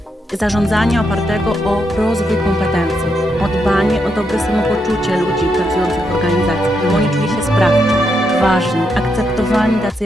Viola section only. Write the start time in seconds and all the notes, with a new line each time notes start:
1.93 G4
3.36 F#4
3.84 D4
4.29 E4
4.75 F#4
5.19 F#4
5.63 E4
6.08 D4
7.47 C4
8.92 B3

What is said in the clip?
zarządzania opartego o rozwój kompetencji, o dbanie o dobre samopoczucie ludzi pracujących w organizacjach, żeby oni czuli się sprawczy, ważni, akceptowani tacy,